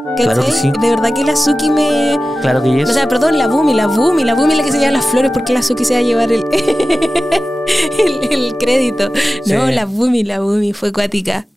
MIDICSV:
0, 0, Header, 1, 6, 480
1, 0, Start_track
1, 0, Tempo, 462606
1, 50, Time_signature, 6, 3, 24, 8
1, 4369, Tempo, 494641
1, 10361, End_track
2, 0, Start_track
2, 0, Title_t, "Flute"
2, 0, Program_c, 0, 73
2, 43, Note_on_c, 0, 78, 59
2, 316, Note_off_c, 0, 78, 0
2, 539, Note_on_c, 0, 79, 51
2, 766, Note_off_c, 0, 79, 0
2, 772, Note_on_c, 0, 81, 54
2, 1131, Note_off_c, 0, 81, 0
2, 1145, Note_on_c, 0, 82, 50
2, 1260, Note_on_c, 0, 81, 51
2, 1275, Note_off_c, 0, 82, 0
2, 1511, Note_on_c, 0, 79, 50
2, 1527, Note_off_c, 0, 81, 0
2, 1980, Note_off_c, 0, 79, 0
2, 1985, Note_on_c, 0, 77, 48
2, 2207, Note_on_c, 0, 81, 57
2, 2222, Note_off_c, 0, 77, 0
2, 2453, Note_on_c, 0, 79, 46
2, 2469, Note_off_c, 0, 81, 0
2, 2682, Note_on_c, 0, 77, 49
2, 2697, Note_off_c, 0, 79, 0
2, 2914, Note_off_c, 0, 77, 0
2, 2920, Note_on_c, 0, 77, 57
2, 3381, Note_off_c, 0, 77, 0
2, 3387, Note_on_c, 0, 79, 55
2, 3640, Note_on_c, 0, 81, 55
2, 3656, Note_off_c, 0, 79, 0
2, 4007, Note_on_c, 0, 82, 49
2, 4023, Note_off_c, 0, 81, 0
2, 4118, Note_off_c, 0, 82, 0
2, 4124, Note_on_c, 0, 81, 48
2, 4186, Note_off_c, 0, 81, 0
2, 4378, Note_on_c, 0, 79, 60
2, 4824, Note_off_c, 0, 79, 0
2, 4830, Note_on_c, 0, 77, 44
2, 5068, Note_on_c, 0, 81, 54
2, 5082, Note_off_c, 0, 77, 0
2, 5317, Note_on_c, 0, 79, 42
2, 5331, Note_off_c, 0, 81, 0
2, 5565, Note_off_c, 0, 79, 0
2, 5571, Note_on_c, 0, 77, 32
2, 5629, Note_off_c, 0, 77, 0
2, 5810, Note_on_c, 0, 74, 38
2, 9435, Note_off_c, 0, 74, 0
2, 10361, End_track
3, 0, Start_track
3, 0, Title_t, "Oboe"
3, 0, Program_c, 1, 68
3, 61, Note_on_c, 1, 78, 37
3, 298, Note_on_c, 1, 74, 32
3, 314, Note_off_c, 1, 78, 0
3, 537, Note_on_c, 1, 78, 32
3, 553, Note_off_c, 1, 74, 0
3, 773, Note_on_c, 1, 74, 32
3, 789, Note_off_c, 1, 78, 0
3, 1018, Note_off_c, 1, 74, 0
3, 1031, Note_on_c, 1, 78, 30
3, 1283, Note_on_c, 1, 74, 29
3, 1299, Note_off_c, 1, 78, 0
3, 1512, Note_off_c, 1, 74, 0
3, 1517, Note_on_c, 1, 79, 37
3, 1742, Note_on_c, 1, 74, 32
3, 1758, Note_off_c, 1, 79, 0
3, 1973, Note_on_c, 1, 79, 32
3, 1989, Note_off_c, 1, 74, 0
3, 2207, Note_on_c, 1, 74, 29
3, 2223, Note_off_c, 1, 79, 0
3, 2434, Note_off_c, 1, 74, 0
3, 2440, Note_on_c, 1, 79, 34
3, 2679, Note_on_c, 1, 74, 30
3, 2694, Note_off_c, 1, 79, 0
3, 2909, Note_off_c, 1, 74, 0
3, 2915, Note_on_c, 1, 77, 36
3, 3168, Note_on_c, 1, 74, 32
3, 3184, Note_off_c, 1, 77, 0
3, 3382, Note_on_c, 1, 77, 36
3, 3397, Note_off_c, 1, 74, 0
3, 3635, Note_on_c, 1, 74, 33
3, 3651, Note_off_c, 1, 77, 0
3, 3871, Note_off_c, 1, 74, 0
3, 3877, Note_on_c, 1, 77, 30
3, 4121, Note_on_c, 1, 74, 34
3, 4136, Note_off_c, 1, 77, 0
3, 4370, Note_off_c, 1, 74, 0
3, 4373, Note_on_c, 1, 79, 36
3, 4613, Note_on_c, 1, 74, 32
3, 4628, Note_off_c, 1, 79, 0
3, 4858, Note_on_c, 1, 79, 32
3, 4873, Note_off_c, 1, 74, 0
3, 5085, Note_on_c, 1, 74, 28
3, 5100, Note_off_c, 1, 79, 0
3, 5327, Note_off_c, 1, 74, 0
3, 5338, Note_on_c, 1, 79, 26
3, 5575, Note_on_c, 1, 74, 27
3, 5590, Note_off_c, 1, 79, 0
3, 5819, Note_off_c, 1, 74, 0
3, 5825, Note_on_c, 1, 74, 29
3, 9442, Note_off_c, 1, 74, 0
3, 10361, End_track
4, 0, Start_track
4, 0, Title_t, "Clarinet"
4, 0, Program_c, 2, 71
4, 64, Note_on_c, 2, 72, 32
4, 307, Note_on_c, 2, 69, 34
4, 323, Note_off_c, 2, 72, 0
4, 535, Note_on_c, 2, 72, 34
4, 551, Note_off_c, 2, 69, 0
4, 781, Note_on_c, 2, 69, 35
4, 796, Note_off_c, 2, 72, 0
4, 1017, Note_off_c, 2, 69, 0
4, 1023, Note_on_c, 2, 72, 33
4, 1269, Note_on_c, 2, 69, 32
4, 1284, Note_off_c, 2, 72, 0
4, 1501, Note_off_c, 2, 69, 0
4, 1507, Note_on_c, 2, 70, 30
4, 1736, Note_on_c, 2, 67, 31
4, 1752, Note_off_c, 2, 70, 0
4, 1985, Note_on_c, 2, 70, 34
4, 2000, Note_off_c, 2, 67, 0
4, 2211, Note_on_c, 2, 67, 30
4, 2227, Note_off_c, 2, 70, 0
4, 2445, Note_off_c, 2, 67, 0
4, 2451, Note_on_c, 2, 70, 29
4, 2698, Note_on_c, 2, 67, 29
4, 2714, Note_off_c, 2, 70, 0
4, 2923, Note_off_c, 2, 67, 0
4, 2929, Note_on_c, 2, 69, 34
4, 3162, Note_on_c, 2, 65, 32
4, 3178, Note_off_c, 2, 69, 0
4, 3395, Note_on_c, 2, 69, 36
4, 3411, Note_off_c, 2, 65, 0
4, 3633, Note_on_c, 2, 65, 37
4, 3649, Note_off_c, 2, 69, 0
4, 3871, Note_off_c, 2, 65, 0
4, 3878, Note_on_c, 2, 69, 33
4, 4133, Note_on_c, 2, 65, 31
4, 4148, Note_off_c, 2, 69, 0
4, 4363, Note_off_c, 2, 65, 0
4, 4370, Note_on_c, 2, 70, 33
4, 4601, Note_on_c, 2, 67, 34
4, 4616, Note_off_c, 2, 70, 0
4, 4840, Note_on_c, 2, 70, 37
4, 4854, Note_off_c, 2, 67, 0
4, 5076, Note_on_c, 2, 67, 33
4, 5090, Note_off_c, 2, 70, 0
4, 5323, Note_off_c, 2, 67, 0
4, 5334, Note_on_c, 2, 70, 28
4, 5579, Note_on_c, 2, 67, 25
4, 5594, Note_off_c, 2, 70, 0
4, 5809, Note_off_c, 2, 67, 0
4, 5815, Note_on_c, 2, 66, 30
4, 9438, Note_off_c, 2, 66, 0
4, 10361, End_track
5, 0, Start_track
5, 0, Title_t, "French horn"
5, 0, Program_c, 3, 60
5, 57, Note_on_c, 3, 60, 34
5, 292, Note_on_c, 3, 62, 35
5, 308, Note_off_c, 3, 60, 0
5, 513, Note_on_c, 3, 60, 31
5, 529, Note_off_c, 3, 62, 0
5, 778, Note_on_c, 3, 62, 33
5, 794, Note_off_c, 3, 60, 0
5, 1017, Note_off_c, 3, 62, 0
5, 1023, Note_on_c, 3, 60, 30
5, 1282, Note_on_c, 3, 62, 30
5, 1297, Note_off_c, 3, 60, 0
5, 1506, Note_off_c, 3, 62, 0
5, 1512, Note_on_c, 3, 58, 35
5, 1751, Note_on_c, 3, 62, 31
5, 1767, Note_off_c, 3, 58, 0
5, 1979, Note_on_c, 3, 58, 29
5, 1994, Note_off_c, 3, 62, 0
5, 2202, Note_on_c, 3, 62, 28
5, 2218, Note_off_c, 3, 58, 0
5, 2430, Note_off_c, 3, 62, 0
5, 2436, Note_on_c, 3, 58, 29
5, 2681, Note_on_c, 3, 62, 31
5, 2696, Note_off_c, 3, 58, 0
5, 2912, Note_off_c, 3, 62, 0
5, 2919, Note_on_c, 3, 65, 39
5, 3156, Note_on_c, 3, 62, 35
5, 3172, Note_off_c, 3, 65, 0
5, 3391, Note_on_c, 3, 65, 30
5, 3407, Note_off_c, 3, 62, 0
5, 3642, Note_on_c, 3, 62, 29
5, 3658, Note_off_c, 3, 65, 0
5, 3869, Note_off_c, 3, 62, 0
5, 3875, Note_on_c, 3, 65, 35
5, 4128, Note_on_c, 3, 62, 32
5, 4143, Note_off_c, 3, 65, 0
5, 4367, Note_off_c, 3, 62, 0
5, 4373, Note_on_c, 3, 58, 39
5, 4608, Note_on_c, 3, 62, 35
5, 4623, Note_off_c, 3, 58, 0
5, 4841, Note_on_c, 3, 58, 33
5, 4856, Note_off_c, 3, 62, 0
5, 5081, Note_on_c, 3, 62, 30
5, 5096, Note_off_c, 3, 58, 0
5, 5323, Note_off_c, 3, 62, 0
5, 5329, Note_on_c, 3, 58, 28
5, 5579, Note_on_c, 3, 62, 24
5, 5593, Note_off_c, 3, 58, 0
5, 5811, Note_off_c, 3, 62, 0
5, 5817, Note_on_c, 3, 62, 32
5, 9438, Note_off_c, 3, 62, 0
5, 10361, End_track
6, 0, Start_track
6, 0, Title_t, "Bassoon"
6, 0, Program_c, 4, 70
6, 52, Note_on_c, 4, 50, 39
6, 2880, Note_off_c, 4, 50, 0
6, 2922, Note_on_c, 4, 50, 41
6, 5538, Note_off_c, 4, 50, 0
6, 5825, Note_on_c, 4, 50, 29
6, 9442, Note_off_c, 4, 50, 0
6, 10361, End_track
0, 0, End_of_file